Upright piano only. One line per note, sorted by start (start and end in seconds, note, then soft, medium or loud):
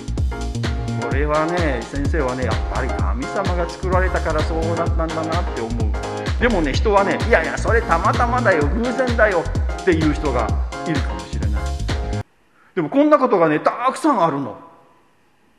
0.31 0.40 A#2 medium
0.31 0.40 C#4 medium
0.31 0.40 G#4 medium
0.31 0.40 A#4 medium
0.31 0.40 F5 medium
0.64 0.98 A#2 medium
0.64 0.98 C#4 medium
0.64 0.98 G#4 medium
0.64 0.98 A#4 medium
0.64 0.98 F5 medium
1.02 1.10 C#4 medium
1.02 1.10 G#4 medium
1.02 1.10 A#4 medium
1.02 1.10 F5 medium
1.35 1.69 F3 medium
1.35 1.69 D#4 medium
1.35 1.69 G4 medium
1.35 1.69 G#4 medium
1.35 1.69 F5 medium
1.72 1.80 F3 medium
1.72 1.80 D#4 medium
1.72 1.80 G4 medium
1.72 1.80 G#4 medium
1.72 1.80 G#5 medium
2.19 2.27 F3 medium
2.19 2.27 D#4 medium
2.19 2.27 G4 medium
2.19 2.27 G#4 medium
2.19 2.27 F5 medium
2.52 2.86 F3 medium
2.52 2.86 D#4 medium
2.52 2.86 G4 medium
2.52 2.86 G#4 medium
2.52 2.86 F5 medium
2.89 2.98 D#4 medium
2.89 2.98 G4 medium
2.89 2.98 G#4 medium
2.89 2.98 F5 medium
3.22 3.56 C#3 medium
3.22 3.56 C#4 medium
3.22 3.56 G#4 medium
3.22 3.56 C5 medium
3.22 3.56 F5 medium
3.59 3.68 C#3 medium
3.59 3.68 C#4 medium
3.59 3.68 G#4 medium
3.59 3.68 C5 medium
3.59 3.68 A#5 medium
4.06 4.15 C#3 medium
4.06 4.15 C#4 medium
4.06 4.15 G#4 medium
4.06 4.15 C5 medium
4.06 4.15 F5 medium
4.39 4.73 G#2 medium
4.39 4.73 C4 medium
4.39 4.73 G#4 medium
4.39 4.73 A#4 medium
4.39 4.73 F5 medium
4.77 4.85 G#2 medium
4.77 4.85 C4 medium
4.77 4.85 G#4 medium
4.77 4.85 A#4 medium
4.77 4.85 F5 medium
5.10 5.44 G#2 medium
5.10 5.44 C4 medium
5.10 5.44 G#4 medium
5.10 5.44 A#4 medium
5.10 5.44 F5 medium
5.47 5.55 G#2 medium
5.47 5.55 C4 medium
5.47 5.55 G#4 medium
5.47 5.55 A#4 medium
5.47 5.55 A#5 medium
5.94 6.02 G#2 medium
5.94 6.02 C4 medium
5.94 6.02 G#4 medium
5.94 6.02 A#4 medium
5.94 6.02 F5 medium
6.03 6.21 G#2 medium
6.03 6.21 C4 medium
6.03 6.21 G#4 medium
6.03 6.21 A#4 medium
6.03 6.21 G#5 medium
6.41 6.56 G#2 medium
6.41 6.56 C4 medium
6.41 6.56 G#4 medium
6.41 6.56 A#4 medium
6.41 6.56 G#5 medium
6.97 7.31 A#2 medium
6.97 7.31 C#4 medium
6.97 7.31 G#4 medium
6.97 7.31 A#4 medium
6.97 7.31 F5 medium
7.34 7.43 A#2 medium
7.34 7.43 C#4 medium
7.34 7.43 G#4 medium
7.34 7.43 A#4 medium
7.34 7.43 G#5 medium
7.81 7.90 A#2 medium
7.81 7.90 C#4 medium
7.81 7.90 G#4 medium
7.81 7.90 A#4 medium
7.81 7.90 F5 medium
8.14 8.48 A#2 medium
8.14 8.48 C#4 medium
8.14 8.48 G#4 medium
8.14 8.48 A#4 medium
8.14 8.48 F5 medium
8.52 8.60 C#4 medium
8.52 8.60 G#4 medium
8.52 8.60 A#4 medium
8.52 8.60 F5 medium
8.85 9.19 F3 medium
8.85 9.19 D#4 medium
8.85 9.19 G4 medium
8.85 9.19 G#4 medium
8.85 9.19 F5 medium
9.22 9.30 F3 medium
9.22 9.30 D#4 medium
9.22 9.30 G4 medium
9.22 9.30 G#4 medium
9.22 9.30 G#5 medium
9.69 9.77 F3 medium
9.69 9.77 D#4 medium
9.69 9.77 G4 medium
9.69 9.77 G#4 medium
9.69 9.77 F5 medium
10.02 10.36 F3 medium
10.02 10.36 D#4 medium
10.02 10.36 G4 medium
10.02 10.36 G#4 medium
10.02 10.36 F5 medium
10.39 10.48 D#4 medium
10.39 10.48 G4 medium
10.39 10.48 G#4 medium
10.39 10.48 F5 medium
10.72 11.06 C#3 medium
10.72 11.06 C#4 medium
10.72 11.06 G#4 medium
10.72 11.06 C5 medium
10.72 11.06 F5 medium
11.09 11.18 C#3 medium
11.09 11.18 C#4 medium
11.09 11.18 G#4 medium
11.09 11.18 C5 medium
11.09 11.18 A#5 medium
11.56 11.65 C#3 medium
11.56 11.65 C#4 medium
11.56 11.65 G#4 medium
11.56 11.65 C5 medium
11.56 11.65 F5 medium
11.89 12.21 G#2 medium
11.89 12.21 C4 medium
11.89 12.21 G#4 medium
11.89 12.21 A#4 medium
11.89 12.21 F5 medium